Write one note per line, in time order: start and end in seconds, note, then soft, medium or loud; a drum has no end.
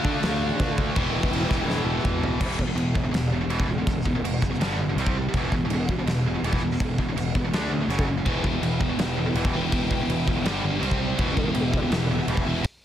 0.00 0.93 D3 loud
0.00 0.94 A3 loud
0.00 0.94 D4 medium
0.00 0.95 D4 loud
0.00 0.94 A4 medium
0.00 0.93 F5 loud
0.05 0.17 D3 medium
0.05 0.95 A3 medium
0.05 0.95 D4 medium
0.05 kick loud
0.09 0.96 D3 medium
0.23 0.48 D2 loud
0.23 snare loud
0.23 china medium
0.60 0.72 D2 loud
0.60 kick medium
0.60 china medium
0.78 0.90 D2 medium
0.78 kick medium
0.94 1.09 E1 medium
0.94 1.49 E2 medium
0.94 1.49 B2 medium
0.94 2.39 E4 medium
0.94 2.39 B4 medium
0.94 2.39 G5 loud
0.94 kick loud
0.94 china medium
0.99 1.48 E3 loud
1.14 1.26 E1 medium
1.23 kick medium
1.31 1.44 E1 loud
1.31 china medium
1.49 1.63 E1 medium
1.49 2.38 E2 medium
1.49 2.39 B2 medium
1.49 2.39 E3 loud
1.49 kick medium
1.66 1.79 E1 medium
1.70 snare medium
1.84 1.98 E1 loud
2.05 2.17 E1 loud
2.05 kick loud
2.05 mid tom loud
2.20 2.34 E1 medium
2.20 floor tom loud
2.39 2.55 E1 medium
2.39 2.57 E2 medium
2.39 2.57 B2 loud
2.39 2.58 E3 medium
2.39 kick loud
2.39 crash loud
2.39 crash medium
2.58 2.74 E1 medium
2.58 2.66 E2 medium
2.58 2.66 B2 medium
2.58 kick medium
2.67 2.74 E2 medium
2.67 2.75 B2 medium
2.75 3.06 E1 medium
2.75 2.93 E2 medium
2.75 2.93 B2 medium
2.75 crash medium
2.95 3.03 E2 medium
2.95 3.02 B2 medium
2.95 kick medium
3.04 3.10 E2 medium
3.04 3.11 B2 medium
3.11 3.42 E1 medium
3.11 3.29 E2 medium
3.11 3.29 B2 medium
3.11 snare loud
3.11 crash medium
3.32 3.41 E2 medium
3.32 3.40 B2 medium
3.41 3.48 E2 medium
3.41 3.49 B2 medium
3.48 3.64 E1 medium
3.48 3.67 E2 medium
3.48 3.67 B2 medium
3.48 3.68 E3 medium
3.48 crash medium
3.60 kick medium
3.66 3.82 E1 medium
3.66 3.77 E2 medium
3.66 3.77 B2 medium
3.78 3.87 E2 medium
3.78 3.87 B2 medium
3.87 4.16 E1 medium
3.87 4.04 E2 medium
3.87 4.05 B2 medium
3.87 kick loud
3.87 crash medium
4.05 4.14 E2 medium
4.05 4.14 B2 medium
4.05 kick medium
4.15 4.24 E2 medium
4.15 4.23 B2 medium
4.22 4.37 E1 medium
4.22 4.41 E2 medium
4.22 4.41 B2 medium
4.22 crash medium
4.42 4.57 F#1 medium
4.42 4.50 E2 medium
4.42 4.50 B2 medium
4.42 kick medium
4.51 4.60 E2 medium
4.51 4.60 B2 medium
4.59 4.75 G1 medium
4.59 4.78 G2 medium
4.59 4.78 D3 loud
4.59 4.78 G3 medium
4.59 snare loud
4.59 crash medium
4.77 4.92 G1 medium
4.77 4.89 G2 medium
4.77 4.88 D3 medium
4.89 4.98 G2 medium
4.89 4.98 D3 medium
4.96 5.26 C2 loud
4.96 5.15 C3 medium
4.96 crash medium
5.00 5.16 G3 loud
5.00 5.16 C4 loud
5.07 kick medium
5.18 5.26 C3 medium
5.18 5.26 G3 medium
5.29 5.36 C3 medium
5.29 5.36 G3 medium
5.33 5.48 E1 medium
5.33 5.52 E2 medium
5.33 kick loud
5.33 crash medium
5.38 5.53 B2 loud
5.38 5.53 E3 loud
5.52 5.67 E1 medium
5.52 5.63 E2 medium
5.52 5.62 B2 medium
5.52 kick medium
5.65 5.72 E2 medium
5.65 5.72 B2 medium
5.69 5.99 E1 medium
5.69 crash medium
5.74 5.88 E2 medium
5.74 5.88 B2 medium
5.89 5.99 E2 medium
5.89 5.98 B2 medium
5.89 kick medium
5.99 6.07 E2 medium
5.99 6.07 B2 medium
6.06 6.36 E1 loud
6.06 6.24 E2 medium
6.06 6.24 B2 medium
6.06 snare loud
6.06 crash medium
6.28 6.34 E2 medium
6.28 6.34 B2 medium
6.35 6.44 E2 medium
6.35 6.44 B2 medium
6.42 6.58 E1 medium
6.42 6.62 E2 medium
6.42 6.62 B2 medium
6.42 crash medium
6.47 6.62 E3 loud
6.53 kick medium
6.60 6.76 E1 medium
6.60 6.71 E2 medium
6.60 6.71 B2 medium
6.73 6.80 E2 medium
6.73 6.80 B2 medium
6.80 7.10 E1 medium
6.80 6.97 E2 medium
6.80 6.97 B2 medium
6.80 kick loud
6.80 crash medium
6.98 7.08 E2 medium
6.98 7.08 B2 medium
6.98 kick medium
7.09 7.15 E2 medium
7.09 7.16 B2 medium
7.16 7.31 E1 medium
7.16 7.33 E2 medium
7.16 7.34 B2 medium
7.16 crash medium
7.35 7.50 E1 medium
7.35 7.44 E2 medium
7.35 7.44 B2 medium
7.35 kick medium
7.45 7.54 E2 medium
7.45 7.53 B2 medium
7.51 7.67 D2 medium
7.51 7.71 D3 medium
7.51 7.71 A3 medium
7.51 7.71 D4 medium
7.51 snare loud
7.51 crash medium
7.70 7.85 D2 medium
7.70 7.81 D3 medium
7.70 7.80 A3 medium
7.81 7.89 D3 medium
7.81 7.90 A3 medium
7.88 8.18 F#1 medium
7.88 8.07 F#2 medium
7.88 8.07 C#3 medium
7.88 8.08 F#3 medium
7.88 crash medium
7.99 kick medium
8.09 8.16 F#2 medium
8.09 8.17 C#3 medium
8.17 8.26 F#2 medium
8.17 8.27 C#3 medium
8.26 8.41 E1 medium
8.26 8.44 E2 medium
8.26 8.43 B2 medium
8.26 8.44 E3 medium
8.26 10.44 E4 medium
8.26 10.43 B4 medium
8.26 11.16 G5 loud
8.26 kick loud
8.26 crash medium
8.43 8.59 E1 medium
8.43 8.51 E2 medium
8.43 8.51 B2 medium
8.43 kick medium
8.52 8.61 E2 medium
8.52 8.61 B2 medium
8.61 8.91 E1 medium
8.61 8.79 E2 medium
8.61 8.79 B2 medium
8.61 crash medium
8.80 8.90 E2 medium
8.80 8.89 B2 medium
8.80 kick medium
8.90 8.98 E2 medium
8.90 8.98 B2 medium
8.98 9.28 E1 medium
8.98 9.16 E2 medium
8.98 9.16 B2 medium
8.98 snare loud
8.98 crash medium
9.17 9.25 E2 medium
9.17 9.25 B2 medium
9.26 9.34 E2 medium
9.26 9.36 B2 medium
9.34 9.50 E1 loud
9.34 9.53 E2 medium
9.34 9.53 B2 medium
9.34 9.54 E3 loud
9.34 crash medium
9.45 kick loud
9.53 9.68 E1 medium
9.53 9.61 E2 medium
9.53 9.60 B2 medium
9.53 9.71 E3 medium
9.62 9.71 E2 medium
9.62 9.70 B2 medium
9.71 10.02 E1 medium
9.71 9.89 E2 medium
9.71 9.89 B2 medium
9.71 10.45 E3 loud
9.71 kick loud
9.71 crash medium
9.91 10.01 E2 medium
9.91 10.00 B2 medium
9.91 kick medium
10.02 10.09 E2 medium
10.02 10.09 B2 medium
10.08 10.23 E1 medium
10.08 10.26 E2 medium
10.08 10.26 B2 medium
10.08 crash medium
10.27 10.42 E1 medium
10.27 10.37 E2 medium
10.27 10.36 B2 medium
10.27 kick medium
10.37 10.46 E2 medium
10.37 10.46 B2 medium
10.44 10.59 G1 loud
10.44 10.63 G2 medium
10.44 10.62 D3 medium
10.44 10.64 G3 medium
10.44 10.82 D4 medium
10.44 12.66 G4 medium
10.44 snare loud
10.44 crash medium
10.63 10.78 G1 medium
10.63 10.70 G2 medium
10.63 10.70 D3 medium
10.71 10.81 G2 medium
10.71 10.79 D3 medium
10.80 11.11 C2 loud
10.80 10.98 C3 medium
10.80 10.98 G3 loud
10.80 10.99 C4 loud
10.80 11.19 C4 medium
10.80 crash medium
10.91 kick medium
10.99 11.07 C3 medium
10.99 11.07 G3 loud
11.08 11.17 C3 medium
11.08 11.18 G3 medium
11.17 11.33 E1 medium
11.17 11.34 E2 medium
11.17 11.35 B2 medium
11.17 11.36 E3 loud
11.17 12.66 B3 medium
11.17 12.66 E5 medium
11.17 kick loud
11.17 crash medium
11.36 11.52 E1 medium
11.36 11.45 E2 medium
11.36 11.45 B2 medium
11.36 kick medium
11.46 11.53 E2 medium
11.46 11.54 B2 medium
11.54 11.85 E1 medium
11.54 11.71 E2 medium
11.54 11.71 B2 medium
11.54 crash medium
11.72 11.81 E2 medium
11.72 11.81 B2 medium
11.72 kick medium
11.82 11.91 E2 medium
11.82 11.91 B2 medium
11.90 12.20 E1 loud
11.90 12.08 E2 medium
11.90 12.09 B2 medium
11.90 snare loud
11.90 crash medium
12.11 12.18 E2 medium
12.11 12.18 B2 medium
12.19 12.27 E2 medium
12.19 12.28 B2 medium
12.27 12.42 E1 loud
12.27 12.45 E2 medium
12.27 12.44 B2 medium
12.27 12.46 E3 medium
12.27 crash medium
12.37 kick medium
12.46 12.61 E1 medium
12.46 12.55 E2 medium
12.46 12.54 B2 medium
12.46 12.64 E3 medium
12.50 12.62 E2 medium
12.56 12.63 E2 medium
12.56 12.63 B2 medium